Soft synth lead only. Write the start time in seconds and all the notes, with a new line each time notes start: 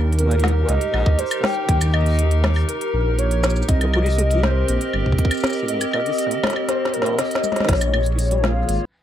0.18 A#4
0.68 D#5
1.19 C5
1.44 G5
1.94 D#5
2.69 A#4
3.18 C#5
3.68 D#5
4.43 C5
5.69 D#5
6.69 C5
6.94 A#4
7.19 D#5
7.69 C#5
8.44 F5